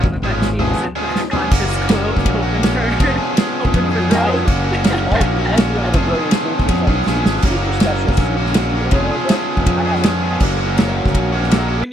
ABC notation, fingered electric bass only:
X:1
M:4/4
L:1/16
Q:1/4=162
K:F#
V:1 name="Fingered electric bass" clef=bass
G,,,2 G,,,6 z8 | F,,,6- F,,, F,,, A,,,8 | E,,,2 z4 z E,,, E,,8 | F,,,6- F,,, F,,, A,,,8 |
E,,,2 z4 z E,,, E,,2 B,,,2 A,,,2 G,,,2 | F,,,6- F,,, F,,, A,,,8 | E,,,2 z4 z E,,, E,,8 | F,,,6- F,,, F,,, A,,,8 |]